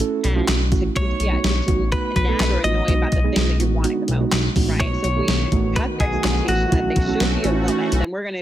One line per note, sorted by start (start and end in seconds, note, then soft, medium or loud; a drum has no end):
0.00 0.20 A3 medium
0.00 0.20 C#4 medium
0.00 0.20 E4 medium
0.00 0.20 A4 loud
0.00 closed hi-hat medium
0.24 0.41 B1 loud
0.24 closed hi-hat medium
0.36 0.56 A3 medium
0.36 0.56 C#4 medium
0.36 0.56 E4 medium
0.36 0.56 F#4 loud
0.48 0.73 B1 medium
0.48 snare loud
0.48 clap medium
0.48 closed hi-hat medium
0.72 0.89 A1 loud
0.72 0.86 A3 medium
0.72 0.86 C#4 medium
0.72 0.86 E4 medium
0.72 0.86 F#4 loud
0.72 kick loud
0.72 closed hi-hat medium
0.96 1.13 B1 loud
0.96 1.16 A3 medium
0.96 1.16 B3 medium
0.96 1.16 D#4 medium
0.96 1.16 F#4 medium
0.96 1.92 C#5 medium
0.96 kick loud
0.96 closed hi-hat medium
1.20 1.37 B1 loud
1.20 closed hi-hat medium
1.32 1.52 A3 medium
1.32 1.52 B3 medium
1.32 1.52 D#4 medium
1.32 1.52 F#4 medium
1.44 1.61 B1 loud
1.44 snare loud
1.44 closed hi-hat medium
1.68 1.93 A1 medium
1.68 1.82 A3 medium
1.68 1.82 B3 medium
1.68 1.82 D#4 medium
1.68 1.82 F#4 loud
1.68 kick medium
1.68 closed hi-hat medium
1.92 2.12 A3 medium
1.92 2.12 B3 medium
1.92 2.12 D#4 medium
1.92 2.12 F#4 medium
1.92 2.14 B4 medium
1.92 kick medium
1.92 closed hi-hat medium
2.16 2.33 B1 loud
2.16 2.64 B4 medium
2.16 kick medium
2.16 closed hi-hat medium
2.28 2.48 A3 medium
2.28 2.48 B3 medium
2.28 2.48 D#4 medium
2.28 2.48 A4 medium
2.40 2.57 B1 loud
2.40 snare loud
2.40 clap loud
2.40 closed hi-hat medium
2.64 2.81 A1 medium
2.64 2.78 A3 medium
2.64 2.78 B3 medium
2.64 2.78 D#4 medium
2.64 2.78 F#4 medium
2.64 3.56 D#5 loud
2.64 closed hi-hat medium
2.88 3.05 B1 loud
2.88 3.08 G#3 medium
2.88 3.08 B3 medium
2.88 3.08 D#4 medium
2.88 3.08 F#4 medium
2.88 kick loud
2.88 closed hi-hat medium
3.12 3.29 B1 loud
3.12 kick medium
3.12 closed hi-hat medium
3.24 3.44 G#3 medium
3.24 3.44 B3 medium
3.24 3.44 D#4 medium
3.24 3.44 G#4 loud
3.36 3.62 B1 loud
3.36 snare loud
3.36 closed hi-hat medium
3.60 3.85 A1 loud
3.60 3.74 G#3 medium
3.60 3.74 B3 medium
3.60 3.74 D#4 medium
3.60 3.74 F#4 loud
3.60 closed hi-hat medium
3.84 4.04 G#3 medium
3.84 4.04 B3 medium
3.84 4.04 D#4 medium
3.84 4.04 F#4 loud
3.84 closed hi-hat medium
4.08 4.25 B1 loud
4.08 closed hi-hat medium
4.20 4.40 G#3 medium
4.20 4.40 B3 medium
4.20 4.40 D#4 medium
4.20 4.40 F#4 loud
4.32 4.49 B1 medium
4.32 snare loud
4.32 clap loud
4.32 closed hi-hat medium
4.56 4.82 A1 medium
4.56 4.70 G#3 medium
4.56 4.70 B3 medium
4.56 4.70 D#4 medium
4.56 4.70 F#4 loud
4.56 kick loud
4.56 open hi-hat medium
4.80 4.97 B1 loud
4.80 6.70 D#3 medium
4.80 8.04 A3 medium
4.80 5.00 A3 medium
4.80 6.70 B3 medium
4.80 5.00 B3 medium
4.80 5.00 D#4 medium
4.80 8.04 F#4 medium
4.80 5.00 F#4 medium
4.80 5.76 C#5 loud
4.80 kick loud
4.80 closed hi-hat medium
5.04 5.21 B1 loud
5.04 closed hi-hat medium
5.16 5.36 A3 medium
5.16 5.36 B3 medium
5.16 5.36 D#4 medium
5.16 5.36 A4 medium
5.28 5.45 B1 loud
5.28 snare loud
5.28 closed hi-hat medium
5.52 5.77 A1 loud
5.52 5.66 A3 medium
5.52 5.66 B3 medium
5.52 5.66 D#4 medium
5.52 5.66 F#4 loud
5.52 kick medium
5.52 closed hi-hat medium
5.76 5.96 A3 medium
5.76 5.96 B3 medium
5.76 5.96 D#4 medium
5.76 5.96 F#4 medium
5.76 5.83 B4 loud
5.76 kick medium
5.76 closed hi-hat medium
6.00 6.17 B1 loud
6.00 6.48 G#4 medium
6.00 kick medium
6.00 closed hi-hat medium
6.12 6.32 A3 medium
6.12 6.32 B3 medium
6.12 6.32 D#4 medium
6.12 6.32 F#4 medium
6.24 6.41 B1 medium
6.24 snare loud
6.24 clap loud
6.24 closed hi-hat medium
6.48 6.65 A1 medium
6.48 6.62 A3 medium
6.48 6.62 B3 medium
6.48 6.62 D#4 medium
6.48 6.62 F#4 medium
6.48 7.40 F#4 medium
6.48 closed hi-hat medium
6.72 6.89 B1 loud
6.72 8.04 E3 medium
6.72 6.92 A3 medium
6.72 8.04 C#4 medium
6.72 6.92 C#4 medium
6.72 6.92 E4 medium
6.72 6.92 F#4 medium
6.72 kick loud
6.72 closed hi-hat medium
6.96 7.13 B1 loud
6.96 kick loud
6.96 closed hi-hat medium
7.08 7.28 A3 medium
7.08 7.28 C#4 medium
7.08 7.28 E4 medium
7.08 7.28 F#4 loud
7.20 7.37 B1 loud
7.20 snare loud
7.20 closed hi-hat medium
7.44 7.69 A1 loud
7.44 7.58 A3 medium
7.44 7.58 C#4 medium
7.44 7.58 E4 medium
7.44 7.58 F#4 medium
7.44 closed hi-hat medium
7.68 7.88 A3 medium
7.68 7.88 C#4 medium
7.68 7.88 E4 medium
7.68 7.88 F#4 loud
7.68 closed hi-hat medium
7.92 8.04 B1 loud
7.92 closed hi-hat medium